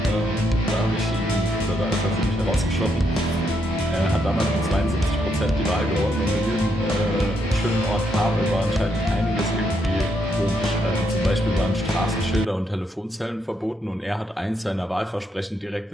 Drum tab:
CC |----------------|----------------|----------------|x---------------|
HH |x-x-x-xxxxx-x-xx|xxx-xxxxxxx-xxx-|x-x-x-xxxxx-x-xx|--xxx-xxx-x-x-x-|
SD |----o----o--o---|----o----o--o---|----o-------o---|----o----o--o---|
BD |o--o----------o-|o--o----------o-|o--o----------o-|o-------o-o----o|

CC |----------------|
HH |x-xxx-xxx-x-x-xx|
SD |----o-------o---|
BD |o-------o-o----o|